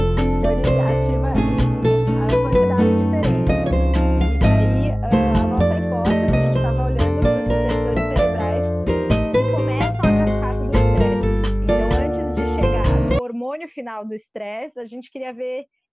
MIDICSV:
0, 0, Header, 1, 5, 480
1, 0, Start_track
1, 0, Tempo, 469484
1, 1616, Time_signature, 4, 2, 24, 8
1, 13485, End_track
2, 0, Start_track
2, 0, Title_t, "Nylon-string guitar"
2, 0, Program_c, 0, 24
2, 0, Note_on_c, 0, 69, 86
2, 440, Note_off_c, 0, 69, 0
2, 451, Note_on_c, 0, 74, 90
2, 679, Note_off_c, 0, 74, 0
2, 686, Note_on_c, 0, 72, 88
2, 1405, Note_off_c, 0, 72, 0
2, 1409, Note_on_c, 0, 68, 79
2, 1883, Note_off_c, 0, 68, 0
2, 1887, Note_on_c, 0, 69, 77
2, 2368, Note_off_c, 0, 69, 0
2, 2373, Note_on_c, 0, 71, 78
2, 2595, Note_off_c, 0, 71, 0
2, 2608, Note_on_c, 0, 71, 74
2, 2841, Note_off_c, 0, 71, 0
2, 2866, Note_on_c, 0, 69, 69
2, 3292, Note_off_c, 0, 69, 0
2, 3572, Note_on_c, 0, 75, 85
2, 3730, Note_off_c, 0, 75, 0
2, 3744, Note_on_c, 0, 73, 66
2, 3799, Note_off_c, 0, 73, 0
2, 3809, Note_on_c, 0, 72, 86
2, 4290, Note_off_c, 0, 72, 0
2, 4301, Note_on_c, 0, 77, 89
2, 4529, Note_off_c, 0, 77, 0
2, 4540, Note_on_c, 0, 75, 86
2, 5242, Note_off_c, 0, 75, 0
2, 5246, Note_on_c, 0, 72, 83
2, 5725, Note_off_c, 0, 72, 0
2, 5729, Note_on_c, 0, 74, 81
2, 6210, Note_off_c, 0, 74, 0
2, 6238, Note_on_c, 0, 75, 76
2, 6457, Note_off_c, 0, 75, 0
2, 6474, Note_on_c, 0, 75, 79
2, 6695, Note_off_c, 0, 75, 0
2, 6700, Note_on_c, 0, 72, 67
2, 7129, Note_off_c, 0, 72, 0
2, 7410, Note_on_c, 0, 74, 82
2, 7642, Note_off_c, 0, 74, 0
2, 7667, Note_on_c, 0, 70, 80
2, 8137, Note_off_c, 0, 70, 0
2, 8144, Note_on_c, 0, 76, 84
2, 8368, Note_off_c, 0, 76, 0
2, 8372, Note_on_c, 0, 74, 81
2, 9091, Note_on_c, 0, 70, 74
2, 9095, Note_off_c, 0, 74, 0
2, 9310, Note_on_c, 0, 75, 89
2, 9320, Note_off_c, 0, 70, 0
2, 9547, Note_off_c, 0, 75, 0
2, 9551, Note_on_c, 0, 72, 88
2, 10018, Note_off_c, 0, 72, 0
2, 10022, Note_on_c, 0, 77, 89
2, 10086, Note_off_c, 0, 77, 0
2, 10257, Note_on_c, 0, 75, 92
2, 10988, Note_off_c, 0, 75, 0
2, 10992, Note_on_c, 0, 72, 78
2, 11229, Note_off_c, 0, 72, 0
2, 11249, Note_on_c, 0, 70, 80
2, 11476, Note_off_c, 0, 70, 0
2, 11481, Note_on_c, 0, 69, 83
2, 11949, Note_on_c, 0, 74, 92
2, 11959, Note_off_c, 0, 69, 0
2, 12907, Note_off_c, 0, 74, 0
2, 12912, Note_on_c, 0, 72, 76
2, 13394, Note_off_c, 0, 72, 0
2, 13401, Note_on_c, 0, 74, 83
2, 13485, Note_off_c, 0, 74, 0
2, 13485, End_track
3, 0, Start_track
3, 0, Title_t, "Nylon-string guitar"
3, 0, Program_c, 1, 24
3, 0, Note_on_c, 1, 53, 49
3, 172, Note_on_c, 1, 60, 49
3, 175, Note_on_c, 1, 62, 52
3, 181, Note_on_c, 1, 69, 57
3, 627, Note_off_c, 1, 53, 0
3, 652, Note_on_c, 1, 48, 55
3, 856, Note_off_c, 1, 60, 0
3, 857, Note_off_c, 1, 62, 0
3, 860, Note_off_c, 1, 69, 0
3, 895, Note_on_c, 1, 60, 60
3, 903, Note_on_c, 1, 62, 56
3, 908, Note_on_c, 1, 69, 60
3, 1338, Note_off_c, 1, 60, 0
3, 1342, Note_off_c, 1, 62, 0
3, 1344, Note_off_c, 1, 69, 0
3, 1379, Note_on_c, 1, 57, 55
3, 1386, Note_on_c, 1, 61, 53
3, 1389, Note_on_c, 1, 63, 64
3, 1592, Note_off_c, 1, 48, 0
3, 1627, Note_on_c, 1, 47, 51
3, 2061, Note_off_c, 1, 57, 0
3, 2065, Note_off_c, 1, 63, 0
3, 2066, Note_off_c, 1, 61, 0
3, 2114, Note_on_c, 1, 57, 53
3, 2119, Note_on_c, 1, 61, 49
3, 2122, Note_on_c, 1, 63, 57
3, 2561, Note_off_c, 1, 47, 0
3, 2594, Note_on_c, 1, 54, 51
3, 2790, Note_off_c, 1, 57, 0
3, 2792, Note_off_c, 1, 61, 0
3, 2794, Note_off_c, 1, 63, 0
3, 2838, Note_on_c, 1, 57, 62
3, 2842, Note_on_c, 1, 61, 60
3, 2849, Note_on_c, 1, 63, 66
3, 3272, Note_off_c, 1, 57, 0
3, 3274, Note_off_c, 1, 61, 0
3, 3275, Note_off_c, 1, 63, 0
3, 3314, Note_on_c, 1, 53, 64
3, 3315, Note_on_c, 1, 60, 59
3, 3321, Note_on_c, 1, 63, 62
3, 3525, Note_off_c, 1, 54, 0
3, 3553, Note_on_c, 1, 49, 50
3, 3990, Note_off_c, 1, 60, 0
3, 3991, Note_off_c, 1, 53, 0
3, 3994, Note_off_c, 1, 63, 0
3, 4036, Note_on_c, 1, 53, 56
3, 4040, Note_on_c, 1, 60, 47
3, 4043, Note_on_c, 1, 63, 56
3, 4340, Note_off_c, 1, 53, 0
3, 4340, Note_off_c, 1, 60, 0
3, 4343, Note_off_c, 1, 63, 0
3, 4485, Note_off_c, 1, 49, 0
3, 4516, Note_on_c, 1, 44, 51
3, 4521, Note_on_c, 1, 53, 53
3, 4523, Note_on_c, 1, 60, 55
3, 4528, Note_on_c, 1, 63, 61
3, 4989, Note_off_c, 1, 60, 0
3, 4990, Note_off_c, 1, 53, 0
3, 4990, Note_off_c, 1, 63, 0
3, 5230, Note_on_c, 1, 57, 63
3, 5237, Note_on_c, 1, 63, 60
3, 5237, Note_on_c, 1, 67, 62
3, 5448, Note_off_c, 1, 44, 0
3, 5464, Note_on_c, 1, 53, 51
3, 6149, Note_off_c, 1, 57, 0
3, 6150, Note_off_c, 1, 63, 0
3, 6151, Note_off_c, 1, 67, 0
3, 6188, Note_on_c, 1, 57, 49
3, 6192, Note_on_c, 1, 63, 54
3, 6197, Note_on_c, 1, 67, 53
3, 6399, Note_off_c, 1, 53, 0
3, 6428, Note_on_c, 1, 48, 51
3, 7106, Note_off_c, 1, 57, 0
3, 7109, Note_off_c, 1, 63, 0
3, 7109, Note_off_c, 1, 67, 0
3, 7149, Note_on_c, 1, 62, 55
3, 7156, Note_on_c, 1, 69, 56
3, 7162, Note_on_c, 1, 72, 57
3, 7360, Note_off_c, 1, 48, 0
3, 7382, Note_on_c, 1, 58, 50
3, 7826, Note_off_c, 1, 62, 0
3, 7829, Note_off_c, 1, 69, 0
3, 7831, Note_off_c, 1, 72, 0
3, 7875, Note_on_c, 1, 62, 49
3, 7880, Note_on_c, 1, 72, 51
3, 7881, Note_on_c, 1, 69, 55
3, 8316, Note_off_c, 1, 58, 0
3, 8344, Note_on_c, 1, 53, 55
3, 8548, Note_off_c, 1, 62, 0
3, 8550, Note_off_c, 1, 69, 0
3, 8550, Note_off_c, 1, 72, 0
3, 8580, Note_on_c, 1, 62, 60
3, 8586, Note_on_c, 1, 69, 58
3, 8590, Note_on_c, 1, 72, 65
3, 9020, Note_off_c, 1, 62, 0
3, 9023, Note_off_c, 1, 69, 0
3, 9023, Note_off_c, 1, 72, 0
3, 9065, Note_on_c, 1, 63, 57
3, 9073, Note_on_c, 1, 67, 60
3, 9078, Note_on_c, 1, 72, 58
3, 9275, Note_off_c, 1, 53, 0
3, 9300, Note_on_c, 1, 57, 50
3, 9742, Note_off_c, 1, 63, 0
3, 9744, Note_off_c, 1, 67, 0
3, 9744, Note_off_c, 1, 72, 0
3, 9790, Note_on_c, 1, 63, 49
3, 9795, Note_on_c, 1, 67, 55
3, 9797, Note_on_c, 1, 72, 58
3, 10105, Note_off_c, 1, 63, 0
3, 10106, Note_off_c, 1, 67, 0
3, 10108, Note_off_c, 1, 72, 0
3, 10232, Note_off_c, 1, 57, 0
3, 10258, Note_on_c, 1, 56, 53
3, 10260, Note_on_c, 1, 62, 54
3, 10262, Note_on_c, 1, 66, 53
3, 10268, Note_on_c, 1, 72, 56
3, 10457, Note_off_c, 1, 62, 0
3, 10460, Note_off_c, 1, 66, 0
3, 10461, Note_off_c, 1, 72, 0
3, 10496, Note_on_c, 1, 66, 59
3, 10500, Note_on_c, 1, 72, 66
3, 10936, Note_off_c, 1, 66, 0
3, 10937, Note_off_c, 1, 72, 0
3, 10965, Note_on_c, 1, 58, 60
3, 10973, Note_on_c, 1, 65, 60
3, 10973, Note_on_c, 1, 69, 65
3, 11191, Note_off_c, 1, 56, 0
3, 11217, Note_on_c, 1, 55, 55
3, 11649, Note_off_c, 1, 58, 0
3, 11652, Note_off_c, 1, 69, 0
3, 11653, Note_off_c, 1, 65, 0
3, 11945, Note_on_c, 1, 58, 53
3, 11948, Note_on_c, 1, 65, 51
3, 11953, Note_on_c, 1, 69, 59
3, 12149, Note_off_c, 1, 55, 0
3, 12176, Note_on_c, 1, 50, 52
3, 12619, Note_off_c, 1, 58, 0
3, 12620, Note_off_c, 1, 65, 0
3, 12622, Note_off_c, 1, 69, 0
3, 12646, Note_on_c, 1, 65, 52
3, 12647, Note_on_c, 1, 58, 51
3, 12652, Note_on_c, 1, 69, 57
3, 13088, Note_off_c, 1, 65, 0
3, 13090, Note_off_c, 1, 58, 0
3, 13092, Note_off_c, 1, 69, 0
3, 13108, Note_off_c, 1, 50, 0
3, 13138, Note_on_c, 1, 48, 52
3, 13144, Note_on_c, 1, 51, 55
3, 13145, Note_on_c, 1, 58, 53
3, 13148, Note_on_c, 1, 62, 54
3, 13485, Note_off_c, 1, 48, 0
3, 13485, Note_off_c, 1, 51, 0
3, 13485, Note_off_c, 1, 58, 0
3, 13485, Note_off_c, 1, 62, 0
3, 13485, End_track
4, 0, Start_track
4, 0, Title_t, "Upright bass"
4, 0, Program_c, 2, 32
4, 0, Note_on_c, 2, 29, 76
4, 617, Note_off_c, 2, 29, 0
4, 658, Note_on_c, 2, 36, 84
4, 1337, Note_off_c, 2, 36, 0
4, 1374, Note_on_c, 2, 33, 74
4, 1599, Note_off_c, 2, 33, 0
4, 1623, Note_on_c, 2, 35, 82
4, 1732, Note_off_c, 2, 35, 0
4, 1864, Note_on_c, 2, 35, 77
4, 2542, Note_off_c, 2, 35, 0
4, 2583, Note_on_c, 2, 42, 89
4, 3262, Note_off_c, 2, 42, 0
4, 3304, Note_on_c, 2, 35, 80
4, 3527, Note_off_c, 2, 35, 0
4, 3543, Note_on_c, 2, 37, 82
4, 3655, Note_off_c, 2, 37, 0
4, 3786, Note_on_c, 2, 37, 78
4, 4464, Note_off_c, 2, 37, 0
4, 4504, Note_on_c, 2, 32, 83
4, 5183, Note_off_c, 2, 32, 0
4, 5224, Note_on_c, 2, 37, 82
4, 5447, Note_off_c, 2, 37, 0
4, 5467, Note_on_c, 2, 41, 82
4, 5577, Note_off_c, 2, 41, 0
4, 5697, Note_on_c, 2, 41, 76
4, 6379, Note_off_c, 2, 41, 0
4, 6425, Note_on_c, 2, 36, 88
4, 7102, Note_off_c, 2, 36, 0
4, 7146, Note_on_c, 2, 41, 79
4, 7367, Note_off_c, 2, 41, 0
4, 7384, Note_on_c, 2, 34, 80
4, 7494, Note_off_c, 2, 34, 0
4, 7625, Note_on_c, 2, 34, 75
4, 8301, Note_off_c, 2, 34, 0
4, 8342, Note_on_c, 2, 41, 88
4, 9018, Note_off_c, 2, 41, 0
4, 9065, Note_on_c, 2, 40, 76
4, 9284, Note_off_c, 2, 40, 0
4, 9303, Note_on_c, 2, 33, 89
4, 9411, Note_off_c, 2, 33, 0
4, 9543, Note_on_c, 2, 33, 79
4, 10217, Note_off_c, 2, 33, 0
4, 10262, Note_on_c, 2, 32, 87
4, 10936, Note_off_c, 2, 32, 0
4, 10981, Note_on_c, 2, 32, 83
4, 11200, Note_off_c, 2, 32, 0
4, 11222, Note_on_c, 2, 31, 84
4, 11329, Note_off_c, 2, 31, 0
4, 11460, Note_on_c, 2, 31, 82
4, 12134, Note_off_c, 2, 31, 0
4, 12178, Note_on_c, 2, 38, 87
4, 12853, Note_off_c, 2, 38, 0
4, 12894, Note_on_c, 2, 31, 81
4, 13115, Note_off_c, 2, 31, 0
4, 13135, Note_on_c, 2, 36, 82
4, 13244, Note_off_c, 2, 36, 0
4, 13371, Note_on_c, 2, 36, 75
4, 13485, Note_off_c, 2, 36, 0
4, 13485, End_track
5, 0, Start_track
5, 0, Title_t, "Drums"
5, 175, Note_on_c, 9, 37, 54
5, 175, Note_on_c, 9, 42, 41
5, 277, Note_off_c, 9, 37, 0
5, 277, Note_off_c, 9, 42, 0
5, 417, Note_on_c, 9, 36, 22
5, 424, Note_on_c, 9, 42, 27
5, 519, Note_off_c, 9, 36, 0
5, 526, Note_off_c, 9, 42, 0
5, 651, Note_on_c, 9, 37, 52
5, 651, Note_on_c, 9, 42, 43
5, 655, Note_on_c, 9, 36, 54
5, 753, Note_off_c, 9, 37, 0
5, 753, Note_off_c, 9, 42, 0
5, 757, Note_off_c, 9, 36, 0
5, 893, Note_on_c, 9, 42, 26
5, 995, Note_off_c, 9, 42, 0
5, 1137, Note_on_c, 9, 42, 38
5, 1239, Note_off_c, 9, 42, 0
5, 1378, Note_on_c, 9, 36, 22
5, 1380, Note_on_c, 9, 42, 27
5, 1480, Note_off_c, 9, 36, 0
5, 1482, Note_off_c, 9, 42, 0
5, 1619, Note_on_c, 9, 36, 51
5, 1621, Note_on_c, 9, 37, 53
5, 1621, Note_on_c, 9, 42, 39
5, 1721, Note_off_c, 9, 36, 0
5, 1723, Note_off_c, 9, 37, 0
5, 1723, Note_off_c, 9, 42, 0
5, 1864, Note_on_c, 9, 42, 23
5, 1966, Note_off_c, 9, 42, 0
5, 2097, Note_on_c, 9, 42, 38
5, 2200, Note_off_c, 9, 42, 0
5, 2339, Note_on_c, 9, 37, 57
5, 2339, Note_on_c, 9, 42, 26
5, 2341, Note_on_c, 9, 36, 24
5, 2441, Note_off_c, 9, 37, 0
5, 2441, Note_off_c, 9, 42, 0
5, 2444, Note_off_c, 9, 36, 0
5, 2582, Note_on_c, 9, 36, 53
5, 2582, Note_on_c, 9, 42, 39
5, 2684, Note_off_c, 9, 36, 0
5, 2684, Note_off_c, 9, 42, 0
5, 2828, Note_on_c, 9, 42, 23
5, 2930, Note_off_c, 9, 42, 0
5, 3063, Note_on_c, 9, 42, 39
5, 3165, Note_off_c, 9, 42, 0
5, 3302, Note_on_c, 9, 37, 56
5, 3302, Note_on_c, 9, 42, 26
5, 3304, Note_on_c, 9, 36, 23
5, 3404, Note_off_c, 9, 37, 0
5, 3404, Note_off_c, 9, 42, 0
5, 3407, Note_off_c, 9, 36, 0
5, 3540, Note_on_c, 9, 42, 39
5, 3546, Note_on_c, 9, 36, 55
5, 3642, Note_off_c, 9, 42, 0
5, 3648, Note_off_c, 9, 36, 0
5, 3789, Note_on_c, 9, 42, 25
5, 3891, Note_off_c, 9, 42, 0
5, 4025, Note_on_c, 9, 37, 54
5, 4025, Note_on_c, 9, 42, 40
5, 4127, Note_off_c, 9, 37, 0
5, 4127, Note_off_c, 9, 42, 0
5, 4269, Note_on_c, 9, 36, 23
5, 4274, Note_on_c, 9, 42, 26
5, 4371, Note_off_c, 9, 36, 0
5, 4377, Note_off_c, 9, 42, 0
5, 4508, Note_on_c, 9, 36, 58
5, 4515, Note_on_c, 9, 37, 54
5, 4515, Note_on_c, 9, 42, 40
5, 4611, Note_off_c, 9, 36, 0
5, 4617, Note_off_c, 9, 37, 0
5, 4617, Note_off_c, 9, 42, 0
5, 4751, Note_on_c, 9, 42, 27
5, 4853, Note_off_c, 9, 42, 0
5, 4989, Note_on_c, 9, 42, 42
5, 5091, Note_off_c, 9, 42, 0
5, 5228, Note_on_c, 9, 36, 22
5, 5229, Note_on_c, 9, 42, 28
5, 5330, Note_off_c, 9, 36, 0
5, 5331, Note_off_c, 9, 42, 0
5, 5466, Note_on_c, 9, 36, 55
5, 5469, Note_on_c, 9, 37, 58
5, 5469, Note_on_c, 9, 42, 43
5, 5568, Note_off_c, 9, 36, 0
5, 5572, Note_off_c, 9, 37, 0
5, 5572, Note_off_c, 9, 42, 0
5, 5713, Note_on_c, 9, 42, 27
5, 5815, Note_off_c, 9, 42, 0
5, 5946, Note_on_c, 9, 42, 38
5, 6049, Note_off_c, 9, 42, 0
5, 6182, Note_on_c, 9, 36, 22
5, 6184, Note_on_c, 9, 37, 55
5, 6184, Note_on_c, 9, 42, 27
5, 6284, Note_off_c, 9, 36, 0
5, 6287, Note_off_c, 9, 37, 0
5, 6287, Note_off_c, 9, 42, 0
5, 6424, Note_on_c, 9, 36, 56
5, 6426, Note_on_c, 9, 42, 38
5, 6526, Note_off_c, 9, 36, 0
5, 6529, Note_off_c, 9, 42, 0
5, 6666, Note_on_c, 9, 42, 25
5, 6768, Note_off_c, 9, 42, 0
5, 6907, Note_on_c, 9, 42, 37
5, 7010, Note_off_c, 9, 42, 0
5, 7143, Note_on_c, 9, 36, 23
5, 7145, Note_on_c, 9, 37, 58
5, 7145, Note_on_c, 9, 42, 25
5, 7245, Note_off_c, 9, 36, 0
5, 7247, Note_off_c, 9, 37, 0
5, 7247, Note_off_c, 9, 42, 0
5, 7383, Note_on_c, 9, 36, 57
5, 7383, Note_on_c, 9, 42, 39
5, 7485, Note_off_c, 9, 36, 0
5, 7486, Note_off_c, 9, 42, 0
5, 7622, Note_on_c, 9, 42, 23
5, 7724, Note_off_c, 9, 42, 0
5, 7859, Note_on_c, 9, 37, 52
5, 7859, Note_on_c, 9, 42, 39
5, 7962, Note_off_c, 9, 37, 0
5, 7962, Note_off_c, 9, 42, 0
5, 8102, Note_on_c, 9, 36, 22
5, 8105, Note_on_c, 9, 42, 25
5, 8204, Note_off_c, 9, 36, 0
5, 8207, Note_off_c, 9, 42, 0
5, 8342, Note_on_c, 9, 37, 53
5, 8342, Note_on_c, 9, 42, 39
5, 8343, Note_on_c, 9, 36, 57
5, 8444, Note_off_c, 9, 37, 0
5, 8444, Note_off_c, 9, 42, 0
5, 8445, Note_off_c, 9, 36, 0
5, 8586, Note_on_c, 9, 42, 27
5, 8689, Note_off_c, 9, 42, 0
5, 8825, Note_on_c, 9, 42, 42
5, 8928, Note_off_c, 9, 42, 0
5, 9063, Note_on_c, 9, 36, 23
5, 9066, Note_on_c, 9, 42, 27
5, 9166, Note_off_c, 9, 36, 0
5, 9169, Note_off_c, 9, 42, 0
5, 9302, Note_on_c, 9, 36, 55
5, 9305, Note_on_c, 9, 37, 59
5, 9305, Note_on_c, 9, 42, 41
5, 9405, Note_off_c, 9, 36, 0
5, 9407, Note_off_c, 9, 37, 0
5, 9407, Note_off_c, 9, 42, 0
5, 9544, Note_on_c, 9, 42, 28
5, 9646, Note_off_c, 9, 42, 0
5, 9782, Note_on_c, 9, 42, 40
5, 9884, Note_off_c, 9, 42, 0
5, 10022, Note_on_c, 9, 36, 24
5, 10026, Note_on_c, 9, 37, 53
5, 10026, Note_on_c, 9, 42, 26
5, 10124, Note_off_c, 9, 36, 0
5, 10128, Note_off_c, 9, 37, 0
5, 10128, Note_off_c, 9, 42, 0
5, 10263, Note_on_c, 9, 36, 55
5, 10263, Note_on_c, 9, 42, 39
5, 10365, Note_off_c, 9, 36, 0
5, 10365, Note_off_c, 9, 42, 0
5, 10506, Note_on_c, 9, 42, 26
5, 10609, Note_off_c, 9, 42, 0
5, 10751, Note_on_c, 9, 42, 38
5, 10853, Note_off_c, 9, 42, 0
5, 10982, Note_on_c, 9, 36, 24
5, 10986, Note_on_c, 9, 37, 57
5, 10986, Note_on_c, 9, 42, 26
5, 11084, Note_off_c, 9, 36, 0
5, 11089, Note_off_c, 9, 37, 0
5, 11089, Note_off_c, 9, 42, 0
5, 11221, Note_on_c, 9, 36, 56
5, 11222, Note_on_c, 9, 42, 39
5, 11323, Note_off_c, 9, 36, 0
5, 11324, Note_off_c, 9, 42, 0
5, 11457, Note_on_c, 9, 42, 25
5, 11559, Note_off_c, 9, 42, 0
5, 11693, Note_on_c, 9, 37, 55
5, 11693, Note_on_c, 9, 42, 37
5, 11795, Note_off_c, 9, 37, 0
5, 11795, Note_off_c, 9, 42, 0
5, 11933, Note_on_c, 9, 42, 26
5, 11936, Note_on_c, 9, 36, 24
5, 12035, Note_off_c, 9, 42, 0
5, 12038, Note_off_c, 9, 36, 0
5, 12174, Note_on_c, 9, 37, 57
5, 12174, Note_on_c, 9, 42, 39
5, 12176, Note_on_c, 9, 36, 55
5, 12276, Note_off_c, 9, 37, 0
5, 12276, Note_off_c, 9, 42, 0
5, 12279, Note_off_c, 9, 36, 0
5, 12410, Note_on_c, 9, 42, 26
5, 12512, Note_off_c, 9, 42, 0
5, 12650, Note_on_c, 9, 42, 40
5, 12752, Note_off_c, 9, 42, 0
5, 12892, Note_on_c, 9, 42, 26
5, 12893, Note_on_c, 9, 36, 22
5, 12994, Note_off_c, 9, 42, 0
5, 12995, Note_off_c, 9, 36, 0
5, 13130, Note_on_c, 9, 37, 55
5, 13130, Note_on_c, 9, 42, 41
5, 13133, Note_on_c, 9, 36, 55
5, 13232, Note_off_c, 9, 37, 0
5, 13232, Note_off_c, 9, 42, 0
5, 13235, Note_off_c, 9, 36, 0
5, 13367, Note_on_c, 9, 42, 26
5, 13470, Note_off_c, 9, 42, 0
5, 13485, End_track
0, 0, End_of_file